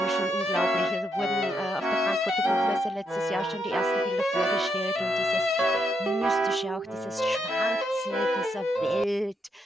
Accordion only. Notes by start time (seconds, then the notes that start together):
Already playing: A#3 C#4 F#4
0.55 A#3 C#4 F#4
1.18 C#3
1.80 A#3 C#4 F#4
2.44 F#3 A#3 C#4
3.07 E3
3.71 B3 E4 G4
4.34 B3 E4 F#4
4.97 B2
5.59 B3 E4 G4
6.22 B3 E4 G4
6.85 A2
7.48 C4 E4 A4
8.11 C4 E4 B4
8.76 A2